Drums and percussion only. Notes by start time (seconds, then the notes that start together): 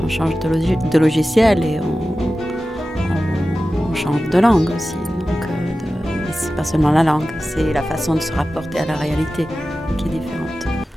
0.06 snare
0.25 cross-stick, snare
0.45 kick, snare
0.65 kick, snare
0.84 snare
1.03 cross-stick, snare
1.22 kick, snare
1.42 kick, snare
1.61 cross-stick, snare
1.81 snare
1.99 kick, snare
2.18 kick, cross-stick, snare
2.37 snare
2.57 snare
2.75 kick, snare
2.95 kick, cross-stick, snare
3.15 snare
3.34 cross-stick, snare
3.53 kick, snare
3.73 kick, snare
3.93 snare
4.11 cross-stick, snare
4.30 kick, snare
4.50 kick, snare
4.69 cross-stick, snare
4.88 snare
5.07 kick, snare
5.26 kick, cross-stick, snare
5.45 snare
5.65 snare
5.84 kick, snare
6.03 kick, cross-stick, snare
6.23 snare
6.42 cross-stick, snare
6.61 kick, snare
6.80 kick, snare
7.00 snare
7.19 cross-stick, snare
7.38 kick, snare
7.57 kick, snare
7.76 cross-stick, snare
7.95 snare
8.14 kick, snare
8.34 kick, cross-stick, snare
8.53 snare
8.72 snare
8.91 kick, snare
9.10 kick, cross-stick, snare
9.29 snare
9.49 cross-stick, snare
9.68 kick, snare
9.87 kick, snare
10.07 snare
10.26 cross-stick, snare
10.46 kick, snare
10.65 kick, snare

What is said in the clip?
on change de, logiciel et on, change de langue aussi. Donc, euh, de, mais c'est pas seulement la langue, c'est la façon de se rapporter à la réalité qui est différente.